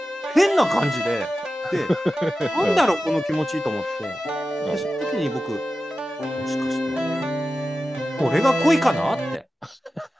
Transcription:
Already playing: C4 C5
0.23 D4 D5
0.46 E4 E5
0.50 E5
0.55 E4
0.63 E4
0.69 E4
0.78 E4
0.85 E4
0.93 E4
1.00 E4
1.06 E4
1.19 D4 D5
1.38 D4
1.44 C4 C5
2.13 D4 D5
2.37 E4 E5
3.07 D5
3.29 C5
3.33 C4
4.03 E5
4.25 D3 D4 D5
4.36 E5
4.43 D5
4.51 E5
4.59 D5
4.67 E5
4.75 D5
4.85 E5
4.92 D5
5.01 C4 C5
5.24 C4 C5
5.31 A4
5.37 C5
5.91 E5
5.98 D4 D5
6.19 C3 C4 C5
6.95 E3 E4 E5
7.21 D3 D4 D5
7.95 C3 C4 C5
8.18 E3 E4
8.22 E4 E5
8.36 E4
8.42 E4
8.51 E4
8.58 E4
8.67 E4
8.75 E4
8.81 E4
8.90 E4 D5
8.97 E4
9.05 E4
9.16 C3 C4 C5

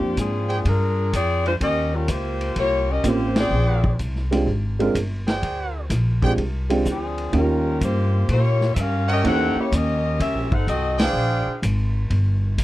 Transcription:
Already playing: F3 A#3 C4 D4 F4 G4 G5
0.00 F2
0.17 G#2 F3 C4 D4 G#4, kick, hi-hat pedal, ride
0.49 G#4 C5 D5 G5, ride
0.65 G2 D4 F4 G#4 A#4, kick, ride
1.13 F2 C4 F4 G#4 D5, kick, hi-hat pedal, ride
1.46 G#3 D4 F4 C5, ride
1.61 D#2 C#4 G4 A#4 D#5, kick, ride
1.94 G3 C#4 F4 A#4
2.08 C#2 A#3 F4 G4 C5, kick, hi-hat pedal, ride
2.41 ride
2.56 C2 A#3 F4 G4 C#5, kick, ride
2.90 C#4 G4 A#4 D#5
3.03 A1 A#3 C4 C#4 F4 G4 C5, kick, hi-hat pedal, ride
3.36 C4 F4 G#4 C5 D5 G5, snare, ride
3.50 A#1
3.84 kick
3.99 C2, kick, hi-hat pedal, ride
4.16 snare
4.31 G#3 C4 D4 F4 G4, snare, ride
4.46 G#1, kick
4.79 G#3 C4 D4 F4 A#4, ride
4.95 G1, kick, hi-hat pedal, ride
5.27 G#4 C5 D5 G5, snare, ride
5.42 D2, kick, ride
5.90 A#1, kick, snare, hi-hat pedal, ride
6.22 G#3 C4 D4 F4 G4 G#4 C5 D5 G5, kick, ride
6.38 C2, kick, ride
6.70 G#3 C4 D4 F4 G4, ride
6.85 D2 C4 D4 G#4, kick, hi-hat pedal
6.89 F3
7.18 ride
7.32 D#2 A#3 C#4 D#4 F4 G4, kick, ride
7.37 G3 C#4 F4 A#4
7.80 G2 A#3 F4 G4 C5, kick, hi-hat pedal, ride
8.28 A#2 A#3 F4 G4 C#5, kick, ride
8.61 snare
8.75 G2 E5, kick, hi-hat pedal, ride
8.79 C#4 G4 A#4 F5
9.09 C#4 G4 A#4 C#5 D#5 E5 G5, ride
9.23 E2 A#3 C#4 D#4 E4 G4 A4 C5 F#5, kick, ride
9.55 A#3 E4 G4 C#5, muted upright bass stroke
9.72 D#2 C#4 G4 A#4 D#5, kick, hi-hat pedal, ride
10.19 C#2 C#4 G4 A#4 E5, kick, ride
10.34 A#1
10.50 G1 D#4 A4 C5 F#5, kick
10.67 C2 C4 F#4 A4 D#5, kick, hi-hat pedal, ride
10.98 D4 G#4 C5 D5 F5 G5, snare, ride
11.13 A#1
11.46 muted upright bass stroke
11.62 G#1, kick, hi-hat pedal, ride
12.10 G1, kick, ride
12.58 A#1, kick, hi-hat pedal, ride

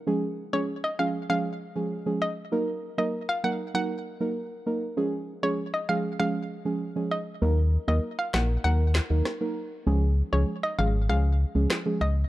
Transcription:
0.07 F3 G#3 C#4 G#4
0.53 F3 G#3 C#4 G#4 C#5
0.84 D#5
0.99 F3 G#3 C#4 G#4 F5
1.29 F3 G#3 C#4 G#4 F5
1.76 F3 G#3 C#4 G#4
2.06 F3 G#3 C#4 G#4
2.22 D#5
2.52 F#3 A#3 D#4 A#4
2.98 F#3 A#3 D#4 A#4 D#5
3.29 F5
3.44 F#3 A#3 D#4 A#4 F#5
3.74 F#3 A#3 D#4 A#4 F#5
4.20 F#3 A#3 D#4 A#4
4.66 F#3 A#3 D#4 A#4
4.97 F3 G#3 C#4 G#4
5.43 F3 G#3 C#4 G#4 C#5
5.74 D#5
5.89 F3 G#3 C#4 G#4 F5
6.19 F3 G#3 C#4 G#4 F5
6.65 F3 G#3 C#4 G#4
6.96 F3 G#3 C#4 G#4
7.11 D#5
7.41 D#2 F#3 A#3 D#4 A#4
7.87 D#2 F#3 A#3 D#4 A#4 D#5
8.19 F5
8.33 A#1 F#3 A#3 D#4 A#4 F#5, snare, clap
8.64 D#2 F#3 A#3 D#4 A#4 F#5
8.95 snare, clap
9.10 D#2 F#3 A#3 D#4 A#4
9.25 cross-stick, snare
9.40 F#3 A#3 D#4 A#4
9.86 C#2 F3 G#3 C#4 G#4
10.32 C#2 F3 G#3 C#4 G#4 C#5
10.63 D#5
10.78 G#1 F3 G#3 C#4 G#4 F5
11.09 C#2 F3 G#3 C#4 G#4 F5
11.55 C#2 F3 G#3 C#4 G#4
11.70 cross-stick, snare, clap
11.86 F3 G#3 C#4 G#4
12.01 C#2 D#5

